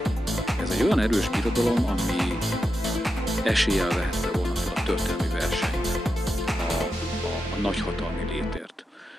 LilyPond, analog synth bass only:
\new Staff \with { instrumentName = "Analog synth bass" } { \clef bass \time 4/4 \key a \minor \tempo 4 = 140 r8 a,,16 r8 a,,16 a,,16 r8. a,,16 r8. a,,16 r16 | r8 a,,16 r8 a,,16 a,,16 r8. a,,16 r8. a,,16 r16 | r8 f,,16 r8 f,,16 f,,16 r8. f,,16 r8. f,,16 r16 | r8 f,,16 r8 f,,16 f,,16 r8. f,,16 r8. f,,16 r16 |
e,,1 | }